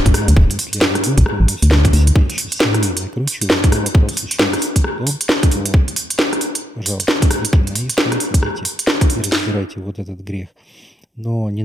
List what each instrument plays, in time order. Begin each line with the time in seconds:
0.06 fm bass F#1, kick, closed hi-hat
0.14 cross-stick, open hi-hat
0.28 fm bass D2, closed hi-hat
0.37 fm bass D1, kick
0.51 closed hi-hat
0.59 open hi-hat
0.73 closed hi-hat
0.81 snare
0.95 cross-stick, closed hi-hat
1.04 open hi-hat
1.18 fm bass A1, kick, closed hi-hat
1.26 cross-stick
1.40 fm bass A1
1.48 open hi-hat
1.62 fm bass D2, closed hi-hat
1.71 snare
1.85 kick, cross-stick, closed hi-hat
1.93 fm bass D2, open hi-hat
2.07 closed hi-hat
2.16 kick
2.30 closed hi-hat
2.38 open hi-hat
2.52 closed hi-hat
2.60 snare
2.74 cross-stick, closed hi-hat
2.83 open hi-hat
2.97 closed hi-hat
3.27 open hi-hat
3.41 closed hi-hat
3.50 snare
3.64 kick, closed hi-hat
3.72 cross-stick, open hi-hat
3.86 closed hi-hat
3.95 kick
4.09 closed hi-hat
4.17 open hi-hat
4.31 closed hi-hat
4.39 snare
4.53 cross-stick, closed hi-hat
4.62 open hi-hat
4.76 kick, closed hi-hat
4.84 cross-stick
5.07 open hi-hat
5.21 closed hi-hat
5.29 snare
5.43 kick, cross-stick, closed hi-hat
5.51 open hi-hat
5.66 closed hi-hat
5.74 kick
5.88 closed hi-hat
5.96 open hi-hat
6.10 closed hi-hat
6.19 snare
6.33 cross-stick, closed hi-hat
6.41 open hi-hat
6.55 closed hi-hat
6.86 open hi-hat
7.00 closed hi-hat
7.08 snare
7.22 kick, closed hi-hat
7.31 cross-stick, open hi-hat
7.45 closed hi-hat
7.53 kick
7.67 closed hi-hat
7.75 open hi-hat
7.89 closed hi-hat
7.98 snare
8.12 cross-stick, closed hi-hat
8.20 open hi-hat
8.34 kick, closed hi-hat
8.43 cross-stick
8.65 open hi-hat
8.79 closed hi-hat
8.87 snare
9.01 kick, cross-stick, closed hi-hat
9.10 open hi-hat
9.24 closed hi-hat
9.32 snare